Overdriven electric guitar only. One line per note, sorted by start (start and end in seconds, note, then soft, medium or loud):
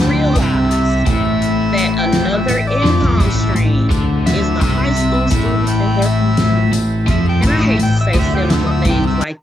0.00 0.35 D3 loud
0.35 1.05 C3 loud
1.06 2.47 A2 medium
2.48 2.77 A2 medium
2.83 3.18 F3 loud
3.19 3.53 A2 medium
3.55 3.83 A2 medium
3.90 4.60 D3 loud
4.60 5.30 C3 medium
5.31 6.71 A2 loud
6.72 7.01 A2 medium
7.07 7.42 F3 loud
7.42 7.77 A2 loud
7.78 8.07 A2 medium
8.14 8.84 D3 loud
8.85 9.24 C3 loud